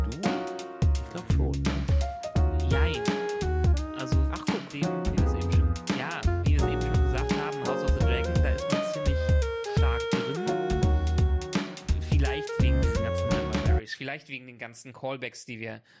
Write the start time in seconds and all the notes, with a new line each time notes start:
Already playing: A#4
0.12 closed hi-hat
0.23 C#4 D#4 F4 F#4, snare, closed hi-hat
0.47 closed hi-hat
0.59 closed hi-hat
0.82 kick, closed hi-hat
0.95 closed hi-hat
1.17 closed hi-hat
1.30 C#2, kick, closed hi-hat
1.54 closed hi-hat
1.65 snare, closed hi-hat
1.88 C#5, kick, snare, closed hi-hat
2.01 F5, closed hi-hat
2.23 D#5, closed hi-hat
2.35 D#2 C#4 D#4 F4 F#4, kick, closed hi-hat
2.60 closed hi-hat
2.71 A#4, kick, closed hi-hat
2.94 G#4, closed hi-hat
3.05 snare, closed hi-hat
3.29 closed hi-hat
3.41 D#2 F#4, closed hi-hat
3.64 F4, kick, closed hi-hat
3.74 D4, closed hi-hat
3.79 D#4
3.99 closed hi-hat
4.12 kick, closed hi-hat
4.36 closed hi-hat
4.47 snare, closed hi-hat
4.70 closed hi-hat
4.82 F3 C#4 D#4 F#4, closed hi-hat
5.05 F2, closed hi-hat
5.17 F2 F3 B3 D#4 G4, kick, closed hi-hat
5.26 G#4
5.41 closed hi-hat
5.52 kick, closed hi-hat
5.76 closed hi-hat
5.87 snare, closed hi-hat
6.11 closed hi-hat
6.23 F2, closed hi-hat
6.27 F4
6.46 kick, closed hi-hat
6.58 A#1 F#3 A#3 D4 G#4, closed hi-hat
6.63 F#4
6.81 closed hi-hat
6.94 kick, closed hi-hat
7.18 G#4, closed hi-hat
7.29 snare, closed hi-hat
7.52 closed hi-hat
7.63 F#3 A#3 D4 G#4 C5, closed hi-hat
7.88 D2, closed hi-hat
7.99 D#2 D#3 F#3 C#4 F4 A#4, kick, closed hi-hat
8.24 C5, closed hi-hat
8.35 kick, closed hi-hat
8.58 C#5, closed hi-hat
8.70 D#5, snare, closed hi-hat
8.94 C#5, closed hi-hat
9.06 D#2 C5, closed hi-hat
9.29 kick, closed hi-hat
9.42 A#4, closed hi-hat
9.64 G#4, closed hi-hat
9.77 A#4, kick, closed hi-hat
10.00 closed hi-hat
10.12 snare, closed hi-hat
10.35 F#4, closed hi-hat
10.46 D#3 F#3 C#4 F4, closed hi-hat
10.70 D2, closed hi-hat
10.81 D#2 D#3 F#3 C#4 F#4, kick, closed hi-hat
11.07 closed hi-hat
11.18 kick, closed hi-hat
11.41 closed hi-hat
11.53 snare, closed hi-hat
11.77 closed hi-hat
11.89 D#2, closed hi-hat
12.12 kick, closed hi-hat
12.25 G#4, closed hi-hat
12.47 A#4, closed hi-hat
12.60 C#2 C5, kick, closed hi-hat
12.82 D#2 A#4, closed hi-hat
12.95 F2 C#5, closed hi-hat
13.18 closed hi-hat
13.29 D2 D#3 F#3 C#4 F#4, snare, closed hi-hat
13.53 snare, closed hi-hat
13.64 D#2 D#3 F#3 C#4 F5, kick, closed hi-hat
13.68 F#4